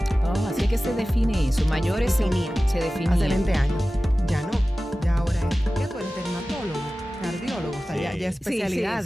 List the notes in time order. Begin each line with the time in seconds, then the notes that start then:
Already playing: D4 F4 G4 A4 D5 F5 A5
0.01 G1, closed hi-hat
0.11 G1 A3 D4 F4 A4, kick, closed hi-hat
0.25 closed hi-hat, high conga
0.35 G2, cross-stick, open hi-hat
0.50 A3 D4 F4 A4, closed hi-hat
0.59 G1, kick, snare, closed hi-hat, high conga
0.74 closed hi-hat
0.84 A3 D4 F4 A4, open hi-hat
0.99 cross-stick, closed hi-hat, high conga
1.09 kick, closed hi-hat
1.24 closed hi-hat, low conga
1.34 F1 A3 D4 F4 A4, kick, open hi-hat, high conga
1.48 G1, closed hi-hat
1.58 kick, snare, closed hi-hat
1.73 A3 D4 F4 A4, closed hi-hat, high conga
1.83 G2, open hi-hat
1.97 G1, closed hi-hat
2.07 G1 A3 D4 F4 A4 C5, kick, closed hi-hat
2.22 closed hi-hat, high conga
2.32 G2 A#4, cross-stick, open hi-hat
2.47 A3 D4 F4 A4, closed hi-hat
2.56 G1 G4, kick, snare, closed hi-hat, high conga
2.71 closed hi-hat
2.81 A3 D4 F4 A4, open hi-hat
2.95 cross-stick, closed hi-hat, high conga
3.06 kick, closed hi-hat
3.20 closed hi-hat, low conga
3.30 F1 A3 D4 F4 A4, open hi-hat, high conga
3.45 G1, closed hi-hat
3.54 kick, snare, closed hi-hat
3.69 A3 D4 F4 A4, closed hi-hat, high conga
3.79 G2, open hi-hat
3.94 G1, closed hi-hat
4.04 G1 A3 D4 F4 A4, kick, closed hi-hat
4.18 closed hi-hat, high conga
4.29 G2, cross-stick, open hi-hat
4.43 A3 D4 F4 A4, closed hi-hat
4.53 G1, kick, snare, closed hi-hat, high conga
4.68 closed hi-hat
4.78 A3 D4 F4 A4, open hi-hat
4.92 cross-stick, closed hi-hat, high conga
5.02 kick, closed hi-hat
5.17 closed hi-hat, low conga
5.27 G2, kick, cross-stick, open hi-hat, high conga
5.42 F2 A3 D4 F4 A4, cross-stick, closed hi-hat
5.51 kick, cross-stick, snare, closed hi-hat
5.66 A3 D4 F4 A4, cross-stick, closed hi-hat, high conga
5.76 G2 A3 D4 F4 A4, cross-stick, open hi-hat
5.91 cross-stick, closed hi-hat
6.01 G3 A#3 F4 G4 A4 C5 D5 F5 A5, closed hi-hat, downlifter
6.15 closed hi-hat
6.25 A#4, open hi-hat
6.40 A#3 F4 G4 A4, closed hi-hat
6.49 snare, closed hi-hat
6.74 A#3 F4 G4 A4, open hi-hat
6.89 closed hi-hat
6.99 closed hi-hat
7.14 closed hi-hat
7.24 A#3 F4 G4 A4, open hi-hat
7.38 closed hi-hat
7.48 snare, closed hi-hat
7.63 A#3 F4 G4 A4
7.73 G4, open hi-hat
7.88 closed hi-hat
7.97 A#3 F4 G4 A4, closed hi-hat